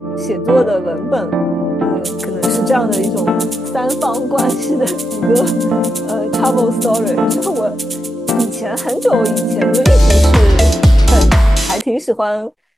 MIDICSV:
0, 0, Header, 1, 6, 480
1, 0, Start_track
1, 0, Tempo, 487805
1, 101, Time_signature, 4, 2, 24, 8
1, 11621, End_track
2, 0, Start_track
2, 0, Title_t, "Synth pluck"
2, 0, Program_c, 0, 84
2, 9460, Note_on_c, 0, 72, 81
2, 9684, Note_off_c, 0, 72, 0
2, 9700, Note_on_c, 0, 74, 105
2, 9924, Note_off_c, 0, 74, 0
2, 9942, Note_on_c, 0, 74, 106
2, 10421, Note_on_c, 0, 76, 113
2, 10436, Note_off_c, 0, 74, 0
2, 11130, Note_off_c, 0, 76, 0
2, 11142, Note_on_c, 0, 76, 103
2, 11588, Note_off_c, 0, 76, 0
2, 11621, End_track
3, 0, Start_track
3, 0, Title_t, "Ambient pad"
3, 0, Program_c, 1, 92
3, 0, Note_on_c, 1, 53, 69
3, 0, Note_on_c, 1, 62, 74
3, 0, Note_on_c, 1, 64, 70
3, 0, Note_on_c, 1, 69, 68
3, 0, Note_on_c, 1, 74, 85
3, 1981, Note_off_c, 1, 62, 0
3, 1981, Note_off_c, 1, 64, 0
3, 1983, Note_off_c, 1, 74, 0
3, 2020, Note_on_c, 1, 62, 69
3, 2020, Note_on_c, 1, 72, 84
3, 9661, Note_off_c, 1, 53, 0
3, 9661, Note_off_c, 1, 62, 0
3, 9661, Note_off_c, 1, 69, 0
3, 9661, Note_off_c, 1, 72, 0
3, 9698, Note_on_c, 1, 57, 80
3, 9698, Note_on_c, 1, 62, 76
3, 9699, Note_on_c, 1, 53, 74
3, 9699, Note_on_c, 1, 64, 74
3, 9699, Note_on_c, 1, 72, 91
3, 11621, Note_off_c, 1, 53, 0
3, 11621, Note_off_c, 1, 57, 0
3, 11621, Note_off_c, 1, 62, 0
3, 11621, Note_off_c, 1, 64, 0
3, 11621, Note_off_c, 1, 72, 0
3, 11621, End_track
4, 0, Start_track
4, 0, Title_t, "Tine electric piano"
4, 0, Program_c, 2, 4
4, 472, Note_on_c, 2, 53, 82
4, 473, Note_on_c, 2, 60, 76
4, 474, Note_on_c, 2, 62, 76
4, 477, Note_on_c, 2, 64, 76
4, 477, Note_on_c, 2, 67, 92
4, 593, Note_off_c, 2, 53, 0
4, 594, Note_off_c, 2, 60, 0
4, 595, Note_off_c, 2, 62, 0
4, 596, Note_off_c, 2, 64, 0
4, 596, Note_off_c, 2, 67, 0
4, 1298, Note_on_c, 2, 53, 72
4, 1300, Note_on_c, 2, 60, 65
4, 1302, Note_on_c, 2, 62, 65
4, 1302, Note_on_c, 2, 64, 67
4, 1305, Note_on_c, 2, 74, 79
4, 1754, Note_off_c, 2, 53, 0
4, 1755, Note_off_c, 2, 60, 0
4, 1756, Note_off_c, 2, 62, 0
4, 1756, Note_off_c, 2, 64, 0
4, 1757, Note_off_c, 2, 74, 0
4, 1778, Note_on_c, 2, 53, 68
4, 1780, Note_on_c, 2, 60, 62
4, 1781, Note_on_c, 2, 62, 63
4, 1783, Note_on_c, 2, 64, 63
4, 1785, Note_on_c, 2, 69, 73
4, 1924, Note_off_c, 2, 53, 0
4, 1925, Note_off_c, 2, 60, 0
4, 1925, Note_off_c, 2, 62, 0
4, 1926, Note_off_c, 2, 64, 0
4, 1927, Note_off_c, 2, 69, 0
4, 2388, Note_on_c, 2, 53, 83
4, 2391, Note_on_c, 2, 57, 74
4, 2394, Note_on_c, 2, 58, 74
4, 2397, Note_on_c, 2, 62, 74
4, 2400, Note_on_c, 2, 69, 89
4, 3192, Note_off_c, 2, 53, 0
4, 3194, Note_off_c, 2, 57, 0
4, 3195, Note_off_c, 2, 58, 0
4, 3197, Note_off_c, 2, 62, 0
4, 3198, Note_off_c, 2, 69, 0
4, 3217, Note_on_c, 2, 53, 76
4, 3219, Note_on_c, 2, 57, 72
4, 3221, Note_on_c, 2, 58, 73
4, 3222, Note_on_c, 2, 62, 72
4, 3223, Note_on_c, 2, 69, 88
4, 3363, Note_off_c, 2, 53, 0
4, 3364, Note_off_c, 2, 57, 0
4, 3365, Note_off_c, 2, 58, 0
4, 3365, Note_off_c, 2, 62, 0
4, 3366, Note_off_c, 2, 69, 0
4, 4310, Note_on_c, 2, 53, 82
4, 4312, Note_on_c, 2, 57, 76
4, 4313, Note_on_c, 2, 58, 76
4, 4315, Note_on_c, 2, 62, 77
4, 4316, Note_on_c, 2, 67, 91
4, 4433, Note_off_c, 2, 53, 0
4, 4434, Note_off_c, 2, 57, 0
4, 4434, Note_off_c, 2, 58, 0
4, 4435, Note_off_c, 2, 62, 0
4, 4435, Note_off_c, 2, 67, 0
4, 5138, Note_on_c, 2, 53, 74
4, 5139, Note_on_c, 2, 57, 68
4, 5141, Note_on_c, 2, 58, 68
4, 5142, Note_on_c, 2, 62, 68
4, 5143, Note_on_c, 2, 72, 81
4, 5594, Note_off_c, 2, 53, 0
4, 5594, Note_off_c, 2, 57, 0
4, 5595, Note_off_c, 2, 58, 0
4, 5596, Note_off_c, 2, 62, 0
4, 5596, Note_off_c, 2, 72, 0
4, 5618, Note_on_c, 2, 53, 70
4, 5619, Note_on_c, 2, 57, 65
4, 5621, Note_on_c, 2, 58, 64
4, 5622, Note_on_c, 2, 62, 64
4, 5624, Note_on_c, 2, 69, 76
4, 5763, Note_off_c, 2, 53, 0
4, 5764, Note_off_c, 2, 57, 0
4, 5765, Note_off_c, 2, 58, 0
4, 5765, Note_off_c, 2, 62, 0
4, 5766, Note_off_c, 2, 69, 0
4, 6228, Note_on_c, 2, 53, 83
4, 6230, Note_on_c, 2, 57, 77
4, 6234, Note_on_c, 2, 58, 77
4, 6236, Note_on_c, 2, 62, 77
4, 6240, Note_on_c, 2, 69, 92
4, 7032, Note_off_c, 2, 53, 0
4, 7033, Note_off_c, 2, 57, 0
4, 7035, Note_off_c, 2, 58, 0
4, 7036, Note_off_c, 2, 62, 0
4, 7038, Note_off_c, 2, 69, 0
4, 7058, Note_on_c, 2, 53, 80
4, 7059, Note_on_c, 2, 57, 74
4, 7060, Note_on_c, 2, 58, 72
4, 7062, Note_on_c, 2, 62, 73
4, 7063, Note_on_c, 2, 69, 86
4, 7203, Note_off_c, 2, 53, 0
4, 7204, Note_off_c, 2, 57, 0
4, 7205, Note_off_c, 2, 58, 0
4, 7205, Note_off_c, 2, 62, 0
4, 7206, Note_off_c, 2, 69, 0
4, 8150, Note_on_c, 2, 53, 87
4, 8151, Note_on_c, 2, 57, 78
4, 8153, Note_on_c, 2, 58, 80
4, 8154, Note_on_c, 2, 62, 79
4, 8156, Note_on_c, 2, 67, 95
4, 8272, Note_off_c, 2, 53, 0
4, 8273, Note_off_c, 2, 57, 0
4, 8274, Note_off_c, 2, 58, 0
4, 8275, Note_off_c, 2, 62, 0
4, 8275, Note_off_c, 2, 67, 0
4, 8978, Note_on_c, 2, 53, 77
4, 8980, Note_on_c, 2, 57, 69
4, 8981, Note_on_c, 2, 58, 70
4, 8983, Note_on_c, 2, 62, 70
4, 8984, Note_on_c, 2, 72, 83
4, 9434, Note_off_c, 2, 53, 0
4, 9435, Note_off_c, 2, 57, 0
4, 9435, Note_off_c, 2, 58, 0
4, 9436, Note_off_c, 2, 62, 0
4, 9437, Note_off_c, 2, 72, 0
4, 9457, Note_on_c, 2, 53, 71
4, 9459, Note_on_c, 2, 57, 65
4, 9460, Note_on_c, 2, 58, 66
4, 9462, Note_on_c, 2, 62, 64
4, 9464, Note_on_c, 2, 69, 77
4, 9603, Note_off_c, 2, 53, 0
4, 9604, Note_off_c, 2, 57, 0
4, 9605, Note_off_c, 2, 58, 0
4, 9606, Note_off_c, 2, 62, 0
4, 9606, Note_off_c, 2, 69, 0
4, 9697, Note_on_c, 2, 53, 98
4, 9699, Note_on_c, 2, 60, 87
4, 9700, Note_on_c, 2, 62, 89
4, 9702, Note_on_c, 2, 64, 90
4, 9703, Note_on_c, 2, 69, 109
4, 10019, Note_off_c, 2, 53, 0
4, 10020, Note_off_c, 2, 60, 0
4, 10020, Note_off_c, 2, 62, 0
4, 10021, Note_off_c, 2, 64, 0
4, 10022, Note_off_c, 2, 69, 0
4, 10067, Note_on_c, 2, 53, 91
4, 10070, Note_on_c, 2, 60, 84
4, 10073, Note_on_c, 2, 62, 84
4, 10076, Note_on_c, 2, 64, 84
4, 10079, Note_on_c, 2, 69, 98
4, 10872, Note_off_c, 2, 53, 0
4, 10873, Note_off_c, 2, 60, 0
4, 10875, Note_off_c, 2, 62, 0
4, 10876, Note_off_c, 2, 64, 0
4, 10878, Note_off_c, 2, 69, 0
4, 10897, Note_on_c, 2, 53, 86
4, 10898, Note_on_c, 2, 60, 78
4, 10900, Note_on_c, 2, 62, 78
4, 10901, Note_on_c, 2, 64, 80
4, 10903, Note_on_c, 2, 69, 93
4, 11043, Note_off_c, 2, 53, 0
4, 11044, Note_off_c, 2, 60, 0
4, 11044, Note_off_c, 2, 62, 0
4, 11045, Note_off_c, 2, 64, 0
4, 11046, Note_off_c, 2, 69, 0
4, 11621, End_track
5, 0, Start_track
5, 0, Title_t, "Analog synth bass"
5, 0, Program_c, 3, 38
5, 9940, Note_on_c, 3, 38, 97
5, 10373, Note_off_c, 3, 38, 0
5, 10420, Note_on_c, 3, 38, 100
5, 10516, Note_off_c, 3, 38, 0
5, 10900, Note_on_c, 3, 36, 101
5, 10996, Note_off_c, 3, 36, 0
5, 11033, Note_on_c, 3, 33, 87
5, 11111, Note_off_c, 3, 33, 0
5, 11621, End_track
6, 0, Start_track
6, 0, Title_t, "Drums"
6, 2019, Note_on_c, 9, 82, 60
6, 2117, Note_off_c, 9, 82, 0
6, 2158, Note_on_c, 9, 82, 38
6, 2256, Note_off_c, 9, 82, 0
6, 2393, Note_on_c, 9, 82, 75
6, 2491, Note_off_c, 9, 82, 0
6, 2500, Note_on_c, 9, 82, 59
6, 2598, Note_off_c, 9, 82, 0
6, 2625, Note_on_c, 9, 82, 34
6, 2724, Note_off_c, 9, 82, 0
6, 2880, Note_on_c, 9, 82, 73
6, 2978, Note_off_c, 9, 82, 0
6, 2984, Note_on_c, 9, 82, 59
6, 3082, Note_off_c, 9, 82, 0
6, 3119, Note_on_c, 9, 82, 35
6, 3217, Note_off_c, 9, 82, 0
6, 3348, Note_on_c, 9, 82, 71
6, 3446, Note_off_c, 9, 82, 0
6, 3461, Note_on_c, 9, 82, 60
6, 3559, Note_off_c, 9, 82, 0
6, 3600, Note_on_c, 9, 82, 32
6, 3698, Note_off_c, 9, 82, 0
6, 3836, Note_on_c, 9, 82, 69
6, 3934, Note_off_c, 9, 82, 0
6, 3946, Note_on_c, 9, 82, 62
6, 4044, Note_off_c, 9, 82, 0
6, 4074, Note_on_c, 9, 82, 38
6, 4172, Note_off_c, 9, 82, 0
6, 4315, Note_on_c, 9, 82, 70
6, 4413, Note_off_c, 9, 82, 0
6, 4422, Note_on_c, 9, 82, 63
6, 4520, Note_off_c, 9, 82, 0
6, 4545, Note_on_c, 9, 82, 35
6, 4643, Note_off_c, 9, 82, 0
6, 4794, Note_on_c, 9, 82, 73
6, 4893, Note_off_c, 9, 82, 0
6, 4907, Note_on_c, 9, 82, 58
6, 5006, Note_off_c, 9, 82, 0
6, 5026, Note_on_c, 9, 82, 34
6, 5125, Note_off_c, 9, 82, 0
6, 5272, Note_on_c, 9, 82, 71
6, 5371, Note_off_c, 9, 82, 0
6, 5382, Note_on_c, 9, 82, 58
6, 5480, Note_off_c, 9, 82, 0
6, 5513, Note_on_c, 9, 82, 33
6, 5611, Note_off_c, 9, 82, 0
6, 5745, Note_on_c, 9, 82, 66
6, 5844, Note_off_c, 9, 82, 0
6, 5859, Note_on_c, 9, 82, 61
6, 5957, Note_off_c, 9, 82, 0
6, 5987, Note_on_c, 9, 82, 33
6, 6085, Note_off_c, 9, 82, 0
6, 6236, Note_on_c, 9, 82, 65
6, 6335, Note_off_c, 9, 82, 0
6, 6346, Note_on_c, 9, 82, 60
6, 6444, Note_off_c, 9, 82, 0
6, 6471, Note_on_c, 9, 82, 31
6, 6569, Note_off_c, 9, 82, 0
6, 6707, Note_on_c, 9, 82, 66
6, 6805, Note_off_c, 9, 82, 0
6, 6831, Note_on_c, 9, 82, 61
6, 6930, Note_off_c, 9, 82, 0
6, 6953, Note_on_c, 9, 82, 35
6, 7051, Note_off_c, 9, 82, 0
6, 7190, Note_on_c, 9, 82, 65
6, 7288, Note_off_c, 9, 82, 0
6, 7303, Note_on_c, 9, 82, 54
6, 7401, Note_off_c, 9, 82, 0
6, 7432, Note_on_c, 9, 82, 32
6, 7530, Note_off_c, 9, 82, 0
6, 7669, Note_on_c, 9, 82, 72
6, 7767, Note_off_c, 9, 82, 0
6, 7779, Note_on_c, 9, 82, 60
6, 7877, Note_off_c, 9, 82, 0
6, 7912, Note_on_c, 9, 82, 39
6, 8010, Note_off_c, 9, 82, 0
6, 8148, Note_on_c, 9, 82, 75
6, 8246, Note_off_c, 9, 82, 0
6, 8259, Note_on_c, 9, 82, 63
6, 8358, Note_off_c, 9, 82, 0
6, 8392, Note_on_c, 9, 82, 35
6, 8490, Note_off_c, 9, 82, 0
6, 8631, Note_on_c, 9, 82, 76
6, 8730, Note_off_c, 9, 82, 0
6, 8745, Note_on_c, 9, 82, 65
6, 8843, Note_off_c, 9, 82, 0
6, 8873, Note_on_c, 9, 82, 34
6, 8971, Note_off_c, 9, 82, 0
6, 9104, Note_on_c, 9, 82, 72
6, 9203, Note_off_c, 9, 82, 0
6, 9216, Note_on_c, 9, 82, 60
6, 9315, Note_off_c, 9, 82, 0
6, 9353, Note_on_c, 9, 82, 35
6, 9452, Note_off_c, 9, 82, 0
6, 9588, Note_on_c, 9, 82, 71
6, 9686, Note_off_c, 9, 82, 0
6, 9697, Note_on_c, 9, 54, 85
6, 9700, Note_on_c, 9, 36, 119
6, 9700, Note_on_c, 9, 42, 69
6, 9700, Note_on_c, 9, 49, 102
6, 9796, Note_off_c, 9, 54, 0
6, 9798, Note_off_c, 9, 42, 0
6, 9798, Note_off_c, 9, 49, 0
6, 9799, Note_off_c, 9, 36, 0
6, 9832, Note_on_c, 9, 42, 47
6, 9930, Note_off_c, 9, 42, 0
6, 9940, Note_on_c, 9, 46, 105
6, 9942, Note_on_c, 9, 54, 65
6, 10038, Note_off_c, 9, 46, 0
6, 10041, Note_off_c, 9, 54, 0
6, 10073, Note_on_c, 9, 42, 56
6, 10171, Note_off_c, 9, 42, 0
6, 10179, Note_on_c, 9, 38, 105
6, 10179, Note_on_c, 9, 54, 80
6, 10180, Note_on_c, 9, 42, 68
6, 10181, Note_on_c, 9, 36, 116
6, 10181, Note_on_c, 9, 39, 123
6, 10277, Note_off_c, 9, 38, 0
6, 10277, Note_off_c, 9, 54, 0
6, 10278, Note_off_c, 9, 42, 0
6, 10279, Note_off_c, 9, 36, 0
6, 10280, Note_off_c, 9, 39, 0
6, 10308, Note_on_c, 9, 38, 51
6, 10407, Note_off_c, 9, 38, 0
6, 10420, Note_on_c, 9, 46, 103
6, 10422, Note_on_c, 9, 54, 54
6, 10518, Note_off_c, 9, 46, 0
6, 10521, Note_off_c, 9, 54, 0
6, 10553, Note_on_c, 9, 42, 57
6, 10651, Note_off_c, 9, 42, 0
6, 10655, Note_on_c, 9, 38, 97
6, 10660, Note_on_c, 9, 42, 70
6, 10660, Note_on_c, 9, 54, 84
6, 10661, Note_on_c, 9, 36, 121
6, 10753, Note_off_c, 9, 38, 0
6, 10758, Note_off_c, 9, 42, 0
6, 10758, Note_off_c, 9, 54, 0
6, 10759, Note_off_c, 9, 36, 0
6, 10795, Note_on_c, 9, 38, 49
6, 10893, Note_off_c, 9, 38, 0
6, 10898, Note_on_c, 9, 54, 56
6, 10900, Note_on_c, 9, 46, 105
6, 10996, Note_off_c, 9, 54, 0
6, 10998, Note_off_c, 9, 46, 0
6, 11033, Note_on_c, 9, 42, 54
6, 11132, Note_off_c, 9, 42, 0
6, 11139, Note_on_c, 9, 54, 93
6, 11140, Note_on_c, 9, 42, 68
6, 11141, Note_on_c, 9, 36, 125
6, 11141, Note_on_c, 9, 38, 112
6, 11141, Note_on_c, 9, 39, 121
6, 11237, Note_off_c, 9, 54, 0
6, 11238, Note_off_c, 9, 42, 0
6, 11239, Note_off_c, 9, 36, 0
6, 11239, Note_off_c, 9, 38, 0
6, 11240, Note_off_c, 9, 39, 0
6, 11380, Note_on_c, 9, 46, 101
6, 11381, Note_on_c, 9, 54, 71
6, 11479, Note_off_c, 9, 46, 0
6, 11479, Note_off_c, 9, 54, 0
6, 11505, Note_on_c, 9, 42, 42
6, 11513, Note_on_c, 9, 46, 61
6, 11603, Note_off_c, 9, 42, 0
6, 11612, Note_off_c, 9, 46, 0
6, 11621, End_track
0, 0, End_of_file